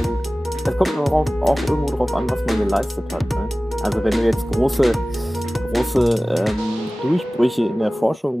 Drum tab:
HH |x-----------x-----------x---x---x---x-----------x-----------x-----------x-----------x-----------|x-----------x-----------x-----------x-----------x-----------x---x---x---x-----------x-----------|x-----------x-----------x---x---x---x-----------x-----------x-----------x-----------x-----------|x-----------x-----------x---x---x---x-----------x-----------x--x--x--x--x-----------x-----------|
CP |------------------------------------------------x-----------------------------------------x-----|------------------------------------------------x-----------------------------------------------|------------------------------------------------x-----------------------------------------x-----|------------------------------------------------x-----------------------------------------x-----|
SD |------------------------------------------------o-----------------------------------------o-----|------------------------------------------------o-----------------------------------------------|------------------------------------------------o-----------------------------------------o-----|------------------------------------------------o-----------------------------------------o-----|
BD |o-----------------------------------o-----------------------o-----------o-----------------------|o-----------------------------------o-----------------------------------------------------o-----|o-----------------------------------o-----------------------o-----------o-----------------------|o-----------------------------------o-----------------------o-----------------------------o-----|

HH |------------------------------------------------------------------------------------------------|
CP |------------------------------------------------------------------------------------------------|
SD |------------------------------------------------------------------------------------------------|
BD |------------------------------------------------------------------------------------------------|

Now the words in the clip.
gut. Es kommt darauf, auch irgendwo drauf an, was man geleistet hat. Ne? Also wenn du jetzt große, große ähm, Durchbrüche in der Forschung